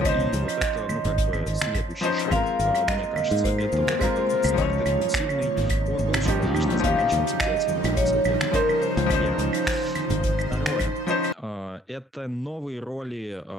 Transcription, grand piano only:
X:1
M:4/4
L:1/8
Q:"Swing 16ths" 1/4=106
K:Dblyd
V:1 name="Grand piano"
[F,DEc]4- [F,DEc] z2 [F,DEc] | [A,CFB]4- [A,CFB] z [A,CFB]2 | [F,DEd]4- [F,DEd] z [F,DEG]2 | [F,DEG]4- [F,DEG] z [F,DEc]2 |
[F,DEc]4- [F,DEc] z2 [F,DEc] |]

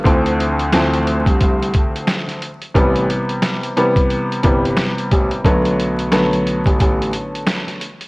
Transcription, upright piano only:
X:1
M:4/4
L:1/8
Q:"Swing 16ths" 1/4=89
K:Am
V:1 name="Upright piano" clef=bass
[D,,E,F,A,C]2 [D,,E,F,A,C]4- [D,,E,F,A,C] z | [C,E,G,B,]3 [C,E,G,B,]2 [C,E,G,B,]3 | [D,^F,A,B,]2 [D,F,A,B,]4- [D,F,A,B,] z |]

